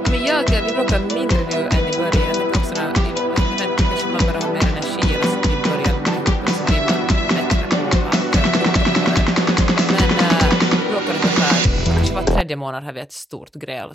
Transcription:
Already playing: G3 B3 E4 B4, riser
0.06 E5, kick, snare, closed hi-hat
0.27 closed hi-hat
0.48 E5, kick, snare, closed hi-hat
0.69 closed hi-hat
0.89 E5, kick, snare, closed hi-hat
1.10 D5, closed hi-hat
1.31 C5, kick, snare, closed hi-hat
1.51 E5, closed hi-hat
1.72 B4, kick, snare, closed hi-hat
1.93 closed hi-hat
2.13 B4, kick, snare, closed hi-hat
2.34 closed hi-hat
2.55 B4, kick, snare, closed hi-hat
2.75 A4, closed hi-hat
2.96 G4, kick, snare, closed hi-hat
3.17 B4, closed hi-hat
3.37 B4, kick, snare, closed hi-hat
3.58 closed hi-hat
3.79 B4, kick, snare, closed hi-hat
4.00 closed hi-hat
4.20 B4, kick, snare, closed hi-hat
4.41 A4, closed hi-hat
4.62 G4, kick, snare, closed hi-hat
4.82 E4, closed hi-hat
5.03 D4 F#4 B4, kick, snare, closed hi-hat
5.24 snare, closed hi-hat
5.44 B4, kick, snare, closed hi-hat
5.65 snare, closed hi-hat
5.86 B4, kick, snare, closed hi-hat
6.06 A4, snare, closed hi-hat
6.27 G4, kick, snare, closed hi-hat
6.48 B4, snare, open hi-hat
6.68 E5, kick, snare, closed hi-hat
6.89 snare, closed hi-hat
7.10 E5, kick, snare, closed hi-hat
7.31 snare, closed hi-hat
7.51 E5, kick, snare, closed hi-hat
7.72 D5, snare, closed hi-hat
7.93 C5, kick, snare, closed hi-hat
8.13 E5, snare, open hi-hat
8.34 E5, kick, snare, closed hi-hat
8.45 snare
8.55 snare, closed hi-hat
8.66 snare
8.75 E5, kick, snare, closed hi-hat
8.86 snare
8.96 snare, closed hi-hat
9.07 snare
9.17 E5, kick, snare, closed hi-hat
9.28 snare
9.37 D5, snare, closed hi-hat
9.48 snare
9.58 C5, kick, snare, closed hi-hat
9.69 snare
9.79 E5, snare, open hi-hat
9.90 snare
9.99 B4, kick, snare, closed hi-hat
10.11 snare
10.20 snare, closed hi-hat
10.31 snare
10.41 B4, kick, snare, closed hi-hat
10.52 snare
10.62 snare, open hi-hat
10.73 snare
10.82 reverse cymbal
11.24 snare
11.37 snare
11.51 snare
11.65 E1 G3 B3 E4 B4, kick, closed hi-hat, crash, impact
11.86 E2, closed hi-hat
11.97 cross-stick
12.06 closed hi-hat
12.27 E1, cross-stick, closed hi-hat

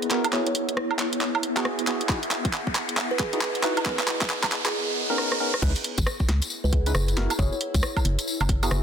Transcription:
Already playing: B3 E4 C#5 D#5, riser
0.02 closed hi-hat
0.11 B3 E4 F#4 A#4, clap, open hi-hat
0.24 closed hi-hat, high woodblock
0.33 B3 E4 F#4 G#4 C#5, clap
0.41 G#4
0.47 C#5, closed hi-hat
0.55 open hi-hat
0.69 closed hi-hat
0.77 cross-stick
0.91 E5, high woodblock
0.99 F#5, clap, open hi-hat
1.13 closed hi-hat
1.21 clap
1.35 high woodblock
1.43 open hi-hat
1.57 B3 E4 F#4 G#4, clap, closed hi-hat, high woodblock
1.65 cross-stick
1.79 closed hi-hat
1.87 B3 E4 F#4 G#4, clap, open hi-hat
2.01 closed hi-hat
2.09 D#4 E4 F#4 G#4, kick, clap
2.23 open hi-hat
2.31 clap, open hi-hat
2.45 D#5, kick, closed hi-hat
2.53 clap
2.67 kick
2.75 clap, open hi-hat
2.89 closed hi-hat
2.97 clap
3.11 B4
3.19 G#4, kick, clap, open hi-hat
3.33 D#4 E4 F#4 G#4, closed hi-hat
3.41 clap
3.55 closed hi-hat
3.63 D#4 E4 F#4 B4, clap, open hi-hat
3.77 B4, closed hi-hat, high woodblock
3.86 B3 C#4 D#4 A#4, kick, clap
3.99 clap, closed hi-hat
4.08 clap, open hi-hat
4.21 kick, clap, closed hi-hat
4.30 clap
4.43 kick, clap, high woodblock
4.52 clap, open hi-hat
4.65 G#4, clap, closed hi-hat
5.10 B3 C#4 D#4 A#4
5.18 cross-stick
5.32 cross-stick
5.40 B3 C#4 D#4 A#4
5.54 cross-stick
5.62 C#2 C#4 D#4 E4 B4, kick, tambourine, crash
5.75 open hi-hat, tambourine
5.81 E4, open hi-hat
5.98 G#1, kick, closed hi-hat, tambourine
6.06 cross-stick, tambourine
6.20 kick, tambourine
6.29 C#2, snare, open hi-hat
6.42 closed hi-hat, tambourine
6.50 tambourine
6.64 C#2 B4, tambourine
6.72 G#4, kick, open hi-hat
6.86 C#4 D#4 E4 G#4 B4, closed hi-hat, tambourine
6.95 F#1, cross-stick, tambourine
7.08 closed hi-hat, tambourine
7.17 B3 E4 F#4 A#4, snare, open hi-hat
7.30 closed hi-hat, tambourine, high woodblock
7.39 F#1 B3 E4 F#4 G#4 C#5, kick, tambourine
7.49 G#4 C#5, tambourine
7.61 open hi-hat
7.74 C#2, kick, closed hi-hat, tambourine
7.83 cross-stick, tambourine
7.97 kick, tambourine, high woodblock
8.02 F#1 E5, open hi-hat
8.06 F#5
8.19 closed hi-hat, tambourine
8.28 tambourine
8.40 F#1, tambourine, high woodblock
8.49 kick, open hi-hat
8.63 B3 E4 F#4 G#4, closed hi-hat, tambourine, high woodblock
8.71 F#1, cross-stick, tambourine

